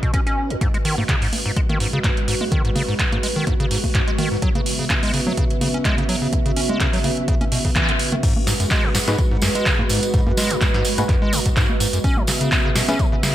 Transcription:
Already playing: C#4 F#4 B4 D#5
0.03 B2, kick, closed hi-hat
0.14 C#4, kick, closed hi-hat
0.27 C#4, closed hi-hat
0.50 C#2, closed hi-hat
0.61 G#2 G#3 F#4 B4, kick, closed hi-hat, high conga
0.74 G#3, closed hi-hat
0.85 D#3, open hi-hat
0.98 G#2, high conga
1.09 C#3, kick, clap, closed hi-hat
1.22 G#2, open hi-hat
1.33 open hi-hat, high conga
1.46 G#2
1.56 G#3, kick, closed hi-hat
1.69 D#3, closed hi-hat, high conga
1.80 G#2, open hi-hat
1.93 C#3, closed hi-hat
2.04 G#2, kick, clap, closed hi-hat, high conga
2.17 closed hi-hat
2.28 G#2, open hi-hat
2.41 G#3, high conga
2.52 D#3, kick, closed hi-hat
2.65 G#2, closed hi-hat
2.75 C#3, open hi-hat, high conga
2.88 G#2
2.99 kick, clap, closed hi-hat
3.12 G#2, closed hi-hat, high conga
3.23 G#3, open hi-hat
3.36 D#3
3.47 G#2, kick, closed hi-hat, high conga
3.60 C#3, closed hi-hat
3.71 G#2, open hi-hat
3.84 kick, open hi-hat, high conga
3.95 G#2, kick, clap, closed hi-hat
4.08 G#3, closed hi-hat
4.18 D#3, open hi-hat, high conga
4.31 G#2
4.42 C#3 F#3 B3 C#4 E5, kick, closed hi-hat
4.55 C#3, closed hi-hat, high conga
4.66 open hi-hat
4.79 C#3
4.90 C#4, kick, clap, closed hi-hat, high conga
5.03 G#3, open hi-hat
5.14 C#3, open hi-hat
5.23 F#3 E5, high conga
5.37 C#3, kick, closed hi-hat
5.50 closed hi-hat
5.61 C#3, open hi-hat, high conga
5.74 C#4, closed hi-hat
5.85 G#3, kick, clap, closed hi-hat
5.98 C#3, closed hi-hat, high conga
6.09 F#3, open hi-hat
6.22 C#3
6.33 kick, closed hi-hat, high conga
6.46 C#3, closed hi-hat
6.56 C#4, open hi-hat
6.69 G#3, closed hi-hat, high conga
6.80 C#3, kick, clap, closed hi-hat
6.93 F#3, open hi-hat
7.04 C#3, open hi-hat, high conga
7.17 closed hi-hat
7.28 C#3, kick, closed hi-hat
7.41 C#4, closed hi-hat, high conga
7.52 B2, open hi-hat
7.65 C#3, kick, open hi-hat
7.76 E3, kick, clap, closed hi-hat, high conga
7.89 C#3, closed hi-hat
7.99 open hi-hat
8.12 D#3, closed hi-hat, high conga
8.23 G#2 G#3 F#4 B4, kick, closed hi-hat, crash, tambourine
8.36 high conga
8.47 G#2 D#5, snare, open hi-hat, tambourine
8.60 F#2, closed hi-hat, tambourine
8.70 G#3, kick, clap, closed hi-hat, tambourine, high conga
8.84 B2
8.95 G#2, snare, open hi-hat, tambourine
9.08 G#2 G#3 D#4 F#4 B4, snare, closed hi-hat, tambourine, high conga
9.18 kick, closed hi-hat, tambourine
9.31 G#2
9.42 F#2, snare, open hi-hat, tambourine, high conga
9.55 G#3, closed hi-hat, tambourine
9.66 B2, kick, clap, closed hi-hat, tambourine
9.79 G#2, high conga
9.89 G#2, open hi-hat, tambourine
10.03 closed hi-hat, tambourine
10.14 G#2, kick, closed hi-hat, tambourine
10.27 F#2, high conga
10.37 G#3, snare, open hi-hat, tambourine
10.51 B2, closed hi-hat, tambourine
10.61 G#2, kick, clap, closed hi-hat, tambourine, high conga
10.74 G#2, snare
10.85 open hi-hat, tambourine
10.98 G#2 G#3 D#4 F#4 B4, closed hi-hat, tambourine, high conga
11.09 F#2, kick, clap, closed hi-hat, tambourine
11.22 G#3
11.33 B2, open hi-hat, tambourine, high conga
11.46 G#2, kick, closed hi-hat, tambourine
11.57 G#2, kick, clap, closed hi-hat, tambourine
11.69 high conga
11.80 G#2, open hi-hat, tambourine
11.93 F#2, closed hi-hat, tambourine
12.04 C#3 B3 C#4 E5, kick, closed hi-hat, tambourine
12.17 E3, high conga
12.27 C#3, snare, open hi-hat, tambourine
12.41 C#3, closed hi-hat, tambourine
12.52 kick, clap, closed hi-hat, tambourine, high conga
12.65 C#3
12.76 B2, snare, open hi-hat, tambourine
12.88 C#4 G#4 B4 E5, snare, closed hi-hat, tambourine, high conga
12.99 E3, kick, closed hi-hat, tambourine
13.12 C#3
13.23 C#3, snare, open hi-hat, tambourine, high conga

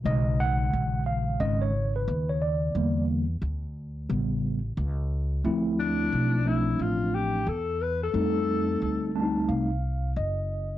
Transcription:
0.04 B1 C#3 D#3 G#3 D#5
0.40 F#5
0.73 A#1
1.06 F5
1.40 G#1 D#3 G#3 C#4 D#5
1.61 C#5
1.96 B4
2.08 D#2
2.29 C#5
2.42 D5
2.75 E2 D3 G3 A#3
3.42 D2
4.09 A1 C#3 G3 B3
4.77 C#2
5.44 D2 F3 A3 C4 E4
5.80 D4
6.12 B1
6.45 F3 A3 C4 D4 E4
6.79 A1 F4
7.15 G4
7.47 E2 A4
7.82 B4
8.03 A4
8.14 F2 G3 A3 C4 D#4
8.82 D2
9.15 G3 A3 C4 D4 A5
9.22 D#4
9.49 C2 F5
10.16 F#1 D#5

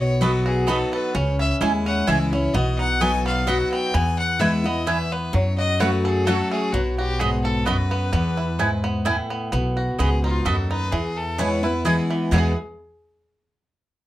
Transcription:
Already playing: B1 B2 B3
0.00 C#5
0.21 F#3 B3 D#4 F#4 A4 B4 D#5 B5
0.46 F#4 G#4
0.67 F#3 B3 D#4 F#4 A4 D#5 B5
0.93 A4 B4
1.14 C#2 C#3 C#4 C#5
1.39 C#4 E5
1.61 D#2 G#3 C#4 E4 G#4 E5 G#5
1.86 C#4 F#5
2.07 C#2 E3 G#3 C#4 E4 G#4 E5 G#5
2.32 C#4 E4 C#5
2.54 B1 B2 B3 D#5
2.78 D#4 F#5
3.00 F#3 B3 D#4 F#4 A4 D#5 G#5 B5
3.26 B3 F5
3.47 F#3 B3 D#4 F#4 D#5 F#5 B5
3.72 B3 G5
3.94 E2 B3 G#5
4.19 F#5
4.39 E3 G#3 B3 E4 B4 E5 G#5
4.64 B3 E4 D#5
4.86 E2 B3 E4 B4 E5 G#5
5.12 B3 B4
5.33 F#2 F#3 C#5
5.58 F#4 D#5
5.80 F#3 A3 C#4 F#4 B4 C#5 F#5
6.05 G#4 A4
6.26 F#3 A3 C#4 F#4 A4 C#5 F#5
6.51 A3 G#4
6.72 B1 B2 F#3 F#4
6.98 F#4 G4
7.19 G#2 B3 F#4 G#4 D#5 B5
7.43 A4
7.65 F#2 B3 F#4 B4 D#5 B5
7.91 B3
8.13 E2 B3
8.37 E4
8.59 G#2 B3 E4 B4 G#5
8.84 B3
9.05 A2 B3 E4 B4 G#5
9.30 B3
9.52 B1 B2 B3
9.77 F#4
9.98 C#2 G#2 B3 F#4 G#4 D#5 B5
10.24 D#4 F4
10.45 D#2 F#2 B3 F#4 A4 D#5 B5
10.71 D#4 B4
10.92 E2 E3 G#4
11.17 A4
11.38 E3 G#3 B3 E4 B4 C#5 G#5
11.63 B3 E4 B4
11.85 E3 G#3 B3 E4 G#4 B4 G#5
12.10 E3
12.31 E2 B2 E3 G#3 B3 E4 G#4 B4 G#5
12.36 E4 G#4

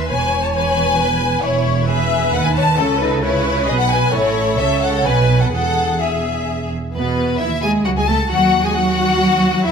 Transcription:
0.08 E1 E2 B4 C#5 G#5
0.43 C#5 A5
0.54 B4 G#5
0.98 B4
1.43 E1 E2 E4 C#5
1.88 G#4 B4 E5
2.33 D#2 D#3 B4 F#5
2.44 B4 G#5
2.55 C#5 A5
2.77 C#2 C#3 C#4 A4
3.00 D#4 B4
3.22 E4 B4 C#5
3.67 B1 B2 G#4 D#5
3.79 A4 F#5
3.87 B4 G#5
4.13 A1 A2 E4 A4 C#5
4.58 C#2 C#3 A4 C#5 E5
4.81 A4 F#5
5.05 B1 B2 B4 G#5
5.41 A4 F#5
5.53 E1 E2 G#4 A4 F#5
6.00 G#4 E5
6.93 E2 B2 B3 B4
7.38 D#2 E3 E4 E5
7.62 G#3 G#4 G#5
7.85 C#2 F#3 F#4 F#5
7.97 G#3 G#4 G#5
8.08 A3 A4 A5
8.29 D#2 F#3 F#4 F#5
8.63 G#3 G#4 G#5
8.72 F#3 F#4 F#5
9.64 E2 E3 E4 E5

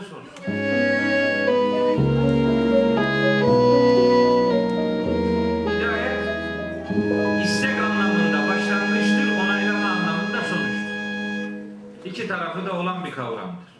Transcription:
0.46 G#2 G#3 C#4 D#4 B4 C#5
0.72 B3
0.97 D#4
1.23 D#5
1.47 B3 B4
1.72 D#5
1.97 C#2 A#3 E4 A#4 C#5
2.22 C#4
2.47 E4
2.72 C#5
2.96 G#3 E4 G#4
3.22 C#5
3.46 B1 F#3 B3 D#4 B4
3.71 C#4
3.97 F#4
4.23 D#5
4.50 A#3 A#4 C#5
4.77 D#5
5.05 E2 E3 A#3 E4 A#4
5.36 E4
5.65 G#3 G#4
5.96 D#5
6.27 E5
6.58 D#5
6.90 G#2 G#3 D#4 B4 G#5
6.97 G#3
7.04 D#4
7.11 B4
7.18 D#5
7.25 B5

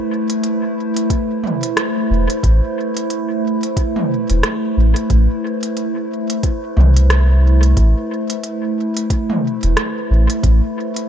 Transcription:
Already playing: A3 E4 B4 C5
0.30 closed hi-hat
0.43 closed hi-hat
0.96 closed hi-hat
1.10 kick, closed hi-hat
1.44 mid tom
1.63 closed hi-hat
1.77 cross-stick, closed hi-hat
2.10 E1
2.30 closed hi-hat
2.43 A1, kick, closed hi-hat
2.97 closed hi-hat
3.10 closed hi-hat
3.63 closed hi-hat
3.77 kick, closed hi-hat
3.96 mid tom
4.30 E1, closed hi-hat
4.43 cross-stick, closed hi-hat
4.77 A1
4.96 closed hi-hat
5.10 A1, kick, closed hi-hat
5.63 closed hi-hat
5.77 closed hi-hat
6.30 closed hi-hat
6.43 kick, closed hi-hat
6.77 C2, mid tom
6.96 closed hi-hat
7.10 cross-stick, closed hi-hat
7.63 closed hi-hat
7.77 A1, kick, closed hi-hat
8.30 closed hi-hat
8.44 closed hi-hat
8.97 closed hi-hat
9.10 kick, closed hi-hat
9.30 mid tom
9.63 E1, closed hi-hat
9.77 cross-stick, closed hi-hat
10.10 A1
10.30 closed hi-hat
10.43 A1, kick, closed hi-hat
10.96 closed hi-hat

